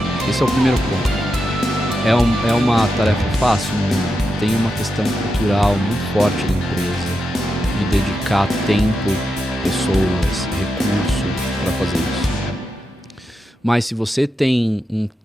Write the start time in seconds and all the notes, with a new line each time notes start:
Already playing: F1 F2 C3 A3 C4 F4 C5 D5
0.05 F3 A3 C4
0.19 C2 C3 F3 A3 C4 C5, ride
0.34 muted distorted electric guitar stroke
0.46 F1 F2 C3 F3 A3 C4, snare, ride
0.61 F3 A3 C4
0.75 F#1 C3 F3 A3 C4, kick, ride
0.89 F3 A3 C4, snare
1.04 G1 G2 D3 G3 B3 D4 G4 D5 F5, kick, ride
1.32 G1 D3 G3 B3 D4 E5, kick, ride
1.46 G3 B3 D4
1.61 G1 G2 D3 G3 B3 D4, snare, ride
1.75 G3 B3 D4
1.90 G1 D3 G3 B3 D4 D5, muted overdriven electric guitar stroke, ride
2.04 G3 B3 D4, muted distorted electric guitar stroke
2.18 G1 G2 D3 G3 B3 D4, kick, ride
2.33 G3 B3 D4
2.47 D2 D3 G3 B3 D4, ride
2.62 muted distorted electric guitar stroke
2.74 G1 G2 D3 G3 B3 D4, snare
2.90 G3 B3 D4
3.03 F1 D3 G3 B3 D4, mid tom
3.19 G3 B3 D4, floor tom
3.32 G1 G2 D3 G3 B3 D4, kick, crash
3.61 G1 D3 G3 B3 D4, closed hi-hat
3.90 F1 G2 D3 G3 B3 D4, snare, closed hi-hat
4.04 G3 B3 D4
4.19 G1, muted distorted electric guitar stroke, kick, closed hi-hat
4.32 G3 B3 D4
4.48 G1 G2 D3 G3, closed hi-hat
4.61 G3 B3 D4
4.76 G1, closed hi-hat
4.90 G3 B3 D4
5.03 G1 G2 D3 G3 B3 D4, snare, closed hi-hat
5.18 G3 B3 D4
5.32 E1 D3 G3 B3 D4, kick, closed hi-hat
5.47 G3 B3 D4
5.61 F1 F2 C3 F3 A3 C4 F4, kick, closed hi-hat
5.90 F1 F3 A3 C4 F4, closed hi-hat
6.20 D2 F3 A3 C4 F4, snare, closed hi-hat
6.34 A3 C4 F4
6.48 F1, muted distorted electric guitar stroke, kick, closed hi-hat
6.61 A3 C4 F4
6.77 F1 F2 C3 F3, closed hi-hat
6.91 A3 C4 F4, snare
7.06 F1, closed hi-hat
7.19 A3 C4 F4
7.33 F1 F3 A3 C4 F4, snare, closed hi-hat
7.48 A3 C4 F4
7.62 B1 F3 A3 B3 C4 F4, kick, closed hi-hat
7.68 C4 D4
7.73 E4 F4
7.79 A3 C4 G4 A4
7.84 B4 C5
7.90 C2 C3 E3 G3 C4 E4 G4 D5 E5, kick, closed hi-hat
7.94 C4 E4
8.21 C2 E3 G3 C4 E4, closed hi-hat
8.50 A1 C3 E3 G3 C4 E4, snare, closed hi-hat
8.64 G3 C4 E4
8.79 C2, muted distorted electric guitar stroke, kick, closed hi-hat
8.93 G3 C4 E4
9.08 C2 C3 G3 C4, closed hi-hat
9.21 G3 C4 E4
9.37 C2, closed hi-hat
9.49 G3 C4 E4
9.64 C2 C3 E3 G3 C4 E4, snare, closed hi-hat
9.79 G3 C4 E4
9.94 C2 E3 G3 C4 E4, kick, closed hi-hat
10.08 G3 C4 E4
10.22 C2 C3 E3 G3 C4 E4 G4 C5 E5, kick, closed hi-hat
10.50 C2 E3 G3 C4 E4, closed hi-hat
10.79 A1 C3 E3 G3 C4 E4, snare, closed hi-hat
10.94 G3 C4 E4
11.08 C2, muted distorted electric guitar stroke, kick, closed hi-hat
11.22 G3 C4 E4
11.37 C2 C3 G3 C4, closed hi-hat
11.50 G3 C4 E4, snare
11.66 C2, closed hi-hat
11.80 G3 C4 E4
11.94 C2 C3 E3 G3 C4 E4, snare, closed hi-hat
12.09 G3 C4 E4
12.23 G1 G2 D3 G3 B3 D4 G4 D5, kick, crash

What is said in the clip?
Acho que esse é o primeiro ponto. É, um, é uma tarefa fácil? Não. Tem uma questão cultural muito forte da empresa de dedicar tempo, pessoas, recursos para fazer isso. Mas se você tem um,